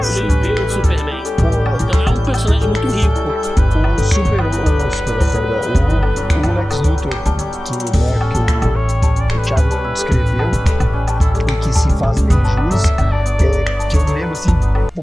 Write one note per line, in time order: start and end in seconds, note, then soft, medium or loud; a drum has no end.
0.00 0.94 A1 medium
0.00 0.42 G3 medium
0.00 3.07 B3 loud
0.00 0.29 C#4 medium
0.00 0.56 E4 medium
0.00 7.95 G4 medium
0.00 0.86 B4 loud
0.00 7.95 G5 medium
0.16 open hi-hat soft
0.16 cabasa medium
0.29 1.24 C#4 loud
0.29 kick loud
0.29 open hi-hat soft
0.29 cabasa medium
0.42 0.69 G3 medium
0.42 0.51 E4 medium
0.42 open hi-hat soft
0.42 cabasa soft
0.56 0.97 E4 loud
0.56 0.70 A4 loud
0.56 finger snap medium
0.70 1.10 G3 loud
0.70 open hi-hat soft
0.70 cabasa medium
0.84 1.13 A4 loud
0.84 kick loud
0.84 open hi-hat medium
0.84 cabasa medium
0.97 1.92 E4 medium
0.97 open hi-hat soft
0.97 cabasa soft
1.11 1.37 G3 medium
1.11 1.20 E4 medium
1.11 2.21 G4 medium
1.25 1.65 C#4 medium
1.25 1.38 A4 loud
1.25 open hi-hat soft
1.25 cabasa medium
1.38 1.76 A1 loud
1.38 1.78 G3 medium
1.38 kick loud
1.38 open hi-hat medium
1.38 cabasa medium
1.52 open hi-hat soft
1.52 cabasa soft
1.65 2.61 C#4 loud
1.65 low woodblock medium
1.79 1.91 A1 medium
1.79 2.05 G3 medium
1.79 1.87 E4 medium
1.79 open hi-hat soft
1.79 cabasa medium
1.93 2.33 E4 loud
1.93 2.06 A4 loud
1.93 finger snap medium
1.93 kick loud
1.93 open hi-hat medium
1.93 cabasa soft
2.06 3.12 A1 medium
2.06 2.46 G3 medium
2.06 open hi-hat soft
2.06 cabasa soft
2.06 low woodblock medium
2.16 open hi-hat soft
2.25 open hi-hat soft
2.33 3.29 E4 medium
2.33 open hi-hat soft
2.33 cabasa medium
2.33 low woodblock medium
2.47 2.74 G3 medium
2.47 2.56 E4 medium
2.47 kick loud
2.47 open hi-hat soft
2.47 cabasa medium
2.61 3.02 C#4 medium
2.61 2.74 A4 loud
2.61 cabasa soft
2.75 3.14 G3 medium
2.75 3.60 A4 loud
2.75 finger snap medium
2.75 open hi-hat soft
2.89 open hi-hat soft
2.89 cabasa medium
2.91 open hi-hat soft
2.93 open hi-hat soft
2.96 open hi-hat soft
2.98 open hi-hat soft
3.00 open hi-hat soft
3.02 3.76 C#4 loud
3.02 kick loud
3.02 open hi-hat medium
3.02 cabasa medium
3.16 3.42 G3 medium
3.16 3.24 E4 medium
3.16 open hi-hat soft
3.16 cabasa soft
3.29 6.77 E4 loud
3.29 3.42 A4 loud
3.43 3.62 G3 loud
3.43 open hi-hat soft
3.43 cabasa medium
3.57 3.94 G1 loud
3.57 4.12 B4 loud
3.57 kick medium
3.57 open hi-hat medium
3.57 cabasa medium
3.70 4.65 D4 medium
3.70 cabasa soft
3.84 4.10 F#3 medium
3.84 3.92 E4 medium
3.84 low woodblock medium
3.97 4.09 G1 medium
3.97 4.38 B3 medium
3.97 4.11 A4 loud
3.97 open hi-hat soft
3.97 cabasa medium
4.11 4.51 F#3 medium
4.11 4.42 C#5 loud
4.11 finger snap medium
4.11 kick loud
4.11 open hi-hat medium
4.11 cabasa medium
4.25 5.31 G1 medium
4.25 open hi-hat soft
4.25 cabasa soft
4.39 5.33 B3 medium
4.39 7.40 B4 loud
4.39 low woodblock medium
4.52 4.78 F#3 medium
4.52 4.60 E4 medium
4.52 open hi-hat soft
4.52 cabasa medium
4.66 5.06 D4 loud
4.66 4.79 A4 loud
4.66 kick loud
4.66 open hi-hat medium
4.66 cabasa medium
4.79 5.19 F#3 loud
4.79 open hi-hat soft
4.79 cabasa soft
4.93 finger snap medium
5.06 6.02 D4 medium
5.06 open hi-hat soft
5.06 cabasa medium
5.20 5.46 F#3 medium
5.20 5.28 E4 medium
5.20 kick loud
5.20 open hi-hat soft
5.20 cabasa medium
5.23 open hi-hat soft
5.25 open hi-hat soft
5.27 open hi-hat soft
5.30 open hi-hat soft
5.32 5.74 B3 medium
5.32 5.47 A4 loud
5.32 open hi-hat medium
5.34 open hi-hat soft
5.34 cabasa soft
5.47 5.88 F#3 medium
5.62 cabasa medium
5.75 6.12 G1 loud
5.75 6.71 B3 loud
5.75 kick loud
5.75 open hi-hat medium
5.75 cabasa medium
5.88 6.15 F#3 medium
5.88 5.96 E4 medium
5.88 cabasa soft
6.02 6.43 D4 loud
6.02 6.16 A4 loud
6.02 low woodblock medium
6.16 6.28 G1 medium
6.16 6.56 F#3 loud
6.16 open hi-hat medium
6.16 cabasa medium
6.30 finger snap medium
6.30 kick loud
6.30 open hi-hat medium
6.30 cabasa medium
6.43 7.25 G1 medium
6.43 8.27 D4 medium
6.43 open hi-hat soft
6.43 cabasa soft
6.43 low woodblock medium
6.57 6.83 F#3 medium
6.57 6.65 E4 medium
6.71 10.85 B3 medium
6.71 6.84 A4 loud
6.71 open hi-hat soft
6.71 cabasa medium
6.71 low woodblock medium
6.84 7.38 F#3 medium
6.84 kick loud
6.84 open hi-hat medium
6.84 cabasa medium
6.98 open hi-hat soft
6.98 cabasa soft
7.11 7.45 G4 loud
7.11 finger snap medium
7.26 7.39 D2 loud
7.26 7.93 G3 loud
7.26 7.38 A5 medium
7.26 open hi-hat soft
7.26 cabasa medium
7.39 7.79 F#3 loud
7.39 7.47 D5 loud
7.39 open hi-hat medium
7.39 cabasa medium
7.53 8.00 F#4 medium
7.53 open hi-hat soft
7.53 cabasa soft
7.66 closed hi-hat medium
7.73 closed hi-hat medium
7.80 7.99 F#3 medium
7.80 closed hi-hat medium
7.87 closed hi-hat medium
7.93 8.31 A1 loud
7.93 8.33 G3 medium
7.93 8.06 A4 medium
7.93 8.77 A4 loud
7.93 kick loud
7.93 open hi-hat medium
7.93 crash loud
7.93 cabasa medium
8.08 cabasa soft
8.21 9.16 C#4 loud
8.21 low woodblock medium
8.34 8.46 A1 medium
8.34 8.60 G3 medium
8.34 8.47 A5 medium
8.34 open hi-hat medium
8.34 cabasa medium
8.48 8.89 E4 loud
8.48 finger snap medium
8.48 kick loud
8.48 open hi-hat medium
8.48 cabasa medium
8.61 9.67 A1 medium
8.61 9.01 G3 loud
8.61 8.74 A4 medium
8.61 open hi-hat soft
8.61 cabasa soft
8.61 low woodblock medium
8.75 9.22 C#5 loud
8.89 9.84 E4 medium
8.89 open hi-hat soft
8.89 cabasa medium
9.02 9.29 G3 medium
9.02 9.16 A5 medium
9.02 kick loud
9.02 open hi-hat medium
9.02 cabasa soft
9.16 9.56 C#4 medium
9.16 open hi-hat soft
9.16 cabasa soft
9.20 9.31 D5 loud
9.29 9.69 G3 medium
9.29 9.43 A4 medium
9.29 9.39 C#5 medium
9.29 finger snap medium
9.38 9.49 B4 loud
9.44 9.58 C#5 loud
9.44 open hi-hat soft
9.44 cabasa medium
9.56 10.52 C#4 medium
9.56 11.20 B4 loud
9.56 kick loud
9.56 open hi-hat medium
9.56 cabasa medium
9.71 9.97 G3 medium
9.71 9.84 A5 medium
9.71 open hi-hat soft
9.71 cabasa soft
9.84 10.25 E4 loud
9.98 10.37 G3 loud
9.98 10.11 A4 medium
9.98 open hi-hat soft
9.98 cabasa medium
10.12 10.49 A1 loud
10.12 kick loud
10.12 open hi-hat medium
10.12 cabasa medium
10.25 11.20 E4 medium
10.25 cabasa soft
10.39 10.65 G3 medium
10.39 10.52 A5 medium
10.39 low woodblock medium
10.53 10.64 A1 medium
10.53 10.93 C#4 medium
10.53 open hi-hat soft
10.53 cabasa medium
10.66 11.06 G3 medium
10.66 10.80 A4 medium
10.66 finger snap medium
10.66 kick loud
10.66 open hi-hat medium
10.66 cabasa medium
10.80 11.85 A1 medium
10.80 open hi-hat soft
10.80 cabasa soft
10.80 low woodblock medium
10.93 11.89 C#4 loud
11.07 11.33 G3 medium
11.07 11.21 A5 medium
11.07 open hi-hat soft
11.07 cabasa medium
11.07 low woodblock medium
11.20 11.62 E4 loud
11.20 11.33 A4 medium
11.20 kick loud
11.20 open hi-hat medium
11.20 cabasa medium
11.34 11.74 G3 loud
11.34 11.48 A4 medium
11.34 open hi-hat soft
11.34 cabasa soft
11.48 11.99 A4 medium
11.48 finger snap medium
11.62 14.89 E4 medium
11.62 open hi-hat soft
11.62 cabasa medium
11.75 12.02 G3 medium
11.75 11.88 A5 loud
11.75 kick loud
11.75 open hi-hat medium
11.75 cabasa medium
11.89 12.00 C#2 medium
11.89 12.63 C#4 medium
11.89 open hi-hat soft
11.89 cabasa soft
12.03 12.14 A1 loud
12.03 12.35 G3 medium
12.03 12.16 A4 medium
12.17 12.28 C#2 loud
12.17 open hi-hat soft
12.17 cabasa medium
12.30 12.67 G1 loud
12.30 13.25 B3 loud
12.30 12.72 B4 loud
12.30 kick loud
12.30 open hi-hat medium
12.30 cabasa medium
12.44 12.70 F#3 medium
12.44 12.57 A5 medium
12.44 cabasa soft
12.57 12.98 D4 loud
12.57 low woodblock medium
12.70 12.82 G1 medium
12.70 13.10 F#3 loud
12.70 12.84 A4 medium
12.70 13.13 E5 loud
12.70 open hi-hat soft
12.70 cabasa medium
12.84 finger snap medium
12.84 kick loud
12.84 cabasa medium
12.98 14.04 G1 medium
12.98 13.93 D4 medium
12.98 open hi-hat soft
12.98 cabasa soft
12.98 low woodblock medium
13.11 13.37 F#3 medium
13.11 13.96 D5 loud
13.11 13.25 A5 medium
13.25 13.65 B3 medium
13.25 open hi-hat soft
13.25 cabasa medium
13.38 13.78 F#3 medium
13.38 13.52 A4 medium
13.38 kick loud
13.38 open hi-hat soft
13.38 cabasa medium
13.53 open hi-hat soft
13.53 cabasa soft
13.66 14.61 B3 loud
13.66 finger snap medium
13.79 14.06 F#3 medium
13.79 13.93 A5 medium
13.79 open hi-hat soft
13.79 cabasa medium
13.90 14.34 D4 loud
13.90 kick loud
13.90 open hi-hat medium
13.90 cabasa medium
13.94 14.21 C#5 loud
13.94 cabasa medium
13.99 cabasa soft
14.07 14.47 F#3 loud
14.07 14.20 A4 medium
14.07 open hi-hat soft
14.07 cabasa soft
14.21 14.89 B4 medium
14.34 14.89 D4 medium
14.34 open hi-hat soft
14.34 cabasa medium
14.48 14.85 G1 loud
14.48 14.74 F#3 medium
14.48 14.61 A5 medium
14.48 kick loud
14.48 open hi-hat medium
14.48 cabasa medium
14.62 14.89 B3 medium
14.62 open hi-hat soft
14.62 cabasa soft
14.75 14.89 F#3 medium
14.75 14.88 A4 medium
14.75 low woodblock medium